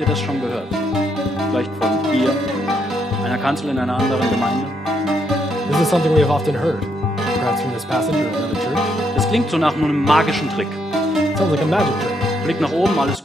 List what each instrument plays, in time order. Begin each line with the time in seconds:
Already playing: tanpura G2 D3 G3
0.06 sitar A#3, tabla tin, tabla ge
0.11 tanpura G3
0.29 sitar G4
0.49 sitar G4, tabla te
0.61 tabla te
0.70 tanpura G3, sitar D#4, tabla ke
0.83 tabla te
0.93 sitar D4, tabla tin, tabla ge
1.15 sitar C#4, tabla na
1.26 tabla ke
1.34 tanpura G2, tabla na
1.39 sitar D#4
1.59 sitar G4
1.81 sitar D#4, tabla na
1.93 tanpura D3
2.04 sitar D4
2.19 sitar D4
2.25 sitar C#4, tabla te
2.35 tabla te
2.46 sitar A#3, tabla ke
2.55 tanpura G3, tabla te
2.68 sitar G#3, tabla na
2.90 sitar A#3
3.11 sitar A#3, tabla tin, tabla ge
3.18 tanpura G3
3.56 tabla te
3.66 tabla te
3.77 tanpura G2, tabla ke
3.88 tabla te
3.98 sitar G#3, tabla tin, tabla ge
4.20 sitar G#3, tabla na
4.32 sitar G3, tabla ke
4.42 tanpura D3, tabla na
4.66 sitar G4
4.85 sitar D#4, tabla na
5.04 tanpura G3, sitar D4
5.08 tabla na
5.29 sitar C#4, tabla na, tabla ge
5.51 sitar A#3
5.65 tanpura G3
5.73 sitar G#3, tabla na
5.95 sitar A#3
6.16 sitar A#3, tabla tin, tabla ge
6.27 tanpura G2
6.40 sitar G4
6.60 sitar G4, tabla te
6.71 tabla te
6.82 sitar G4, tabla ke
6.88 tanpura D3
6.92 tabla te
7.03 tabla tin, tabla ge
7.18 sitar G#3
7.24 sitar A#3, tabla na
7.36 tabla ke
7.47 tanpura G3, sitar G4, tabla na
7.69 sitar G4
7.89 sitar D#4, tabla te
8.00 tabla te
8.11 tanpura G3, sitar D4, tabla ke
8.21 tabla te
8.32 sitar C#4, tabla te
8.42 tabla te
8.53 sitar A#3, tabla ke
8.64 tabla te
8.73 tanpura G2, sitar G#3, tabla na
8.98 sitar A#3
9.18 sitar A#3, tabla tin, tabla ge
9.33 tanpura D3
9.41 sitar G4
9.61 sitar G4, tabla te
9.72 tabla te
9.83 sitar G4, tabla ke
9.94 tanpura G3, tabla te
10.04 sitar G#3, tabla tin, tabla ge
10.25 sitar G3, tabla na
10.37 tabla ke
10.48 sitar G4, tabla na
10.56 tanpura G3
10.72 sitar G4
10.91 sitar D#4, tabla na
11.15 tanpura G2, sitar D4
11.35 sitar C#4, tabla na, tabla ge
11.57 sitar A#3
11.78 tanpura D3, sitar G#3, tabla na, tabla ge
12.00 sitar A#3, tabla te
12.21 sitar A#3, tabla tin, tabla ge
12.39 tanpura G3
12.44 sitar G4
12.65 sitar G4, tabla te
12.76 tabla te
12.85 sitar G#3, tabla ke
12.96 tanpura G3, tabla te
13.07 sitar G3, tabla tin, tabla ge